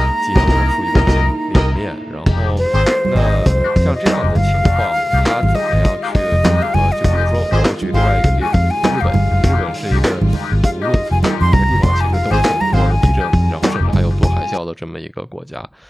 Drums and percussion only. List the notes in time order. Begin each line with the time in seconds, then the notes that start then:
0.36 kick, snare
0.48 kick, snare
0.95 kick, snare
1.07 kick, snare
1.55 kick, snare, crash
2.26 kick, crash, muted conga, low conga
2.57 open hi-hat, muted conga
2.87 snare, clap, closed hi-hat, muted conga
3.05 high conga
3.16 open hi-hat, muted conga
3.46 kick, closed hi-hat
3.76 kick, open hi-hat
4.06 snare, clap, closed hi-hat, muted conga, high conga
4.35 open hi-hat, high conga, low conga
4.65 kick, closed hi-hat, low conga
4.96 open hi-hat, muted conga
5.26 snare, clap, closed hi-hat, muted conga
5.43 high conga
5.55 open hi-hat
5.85 kick, closed hi-hat
6.14 kick, open hi-hat, muted conga
6.44 snare, clap, closed hi-hat, muted conga, high conga
6.74 open hi-hat, high conga, low conga
7.04 kick, closed hi-hat, muted conga, low conga
7.34 open hi-hat
7.65 snare, clap, closed hi-hat
7.82 high conga
7.94 open hi-hat, muted conga
8.24 kick, closed hi-hat, muted conga
8.54 kick, open hi-hat, muted conga
8.83 snare, clap, closed hi-hat, muted conga, high conga
9.13 open hi-hat, muted conga, high conga, low conga
9.43 kick, closed hi-hat, low conga
9.74 open hi-hat
10.04 snare, clap, closed hi-hat, muted conga
10.22 high conga
10.33 open hi-hat, muted conga, low conga
10.63 kick, closed hi-hat
10.93 kick, open hi-hat
11.23 snare, clap, closed hi-hat, muted conga, high conga
11.53 kick, open hi-hat, muted conga, high conga, low conga
11.83 kick, closed hi-hat, low conga
12.14 open hi-hat
12.43 snare, clap, closed hi-hat, muted conga
12.61 high conga
12.74 open hi-hat
13.03 kick, closed hi-hat, muted conga
13.33 kick, open hi-hat
13.63 snare, clap, closed hi-hat, muted conga, high conga
13.92 open hi-hat, muted conga, high conga, low conga
14.23 kick, closed hi-hat, muted conga, low conga
14.54 open hi-hat